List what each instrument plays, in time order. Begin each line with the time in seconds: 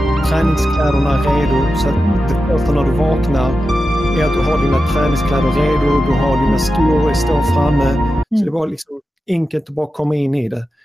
Already playing: analog synth pad C3 D#3 G3 D4 G4, analog synth lead C6
0.06 analog synth bass C2
0.17 analog synth lead F6
0.23 analog synth bass C2, analog synth lead D#6
0.41 analog synth bass C2
0.58 analog synth bass C2
0.75 analog synth bass C2
0.93 analog synth bass C2
1.10 analog synth bass C2
1.27 analog synth bass A#1, analog synth pad F3 A#3 F4, analog synth lead A#5
1.45 analog synth bass A#1
1.62 analog synth bass A#1
1.79 analog synth bass A#1
1.96 analog synth bass F2
2.13 analog synth bass A#1
2.31 analog synth bass A#1
2.48 analog synth bass A#1
2.65 analog synth bass A#1
2.82 analog synth bass A#1
3.00 analog synth bass A#1
3.17 analog synth bass A#1
3.34 analog synth bass A#1
3.51 analog synth bass A#1
3.69 analog synth bass A#1, analog synth lead D6
3.86 analog synth bass A#1
4.03 analog synth bass G#1, analog synth pad D#3 F3 G#3 C4
4.20 analog synth bass G#1
4.37 analog synth bass G#1
4.55 analog synth bass G#1
4.72 analog synth bass D#2, analog synth lead D6
4.89 analog synth bass G#1
5.06 analog synth bass G#1
5.24 analog synth bass G#1
5.41 analog synth bass G#1, analog synth lead C6
5.58 analog synth bass G#1
5.75 analog synth bass G#1
5.93 analog synth bass G#1
6.10 analog synth bass G#1, analog synth lead A#5
6.27 analog synth bass G#1
6.45 analog synth bass G#1
6.62 analog synth bass G#1, analog synth lead G#5
6.79 analog synth bass A#1, analog synth pad D3 A#3 F4, analog synth lead A#5
6.96 analog synth bass A#1
7.13 analog synth bass A#1
7.31 analog synth bass A#1
7.48 analog synth bass F2
7.65 analog synth bass A#1
7.82 analog synth bass A#1
8.00 analog synth bass A#1
8.17 analog synth bass A#1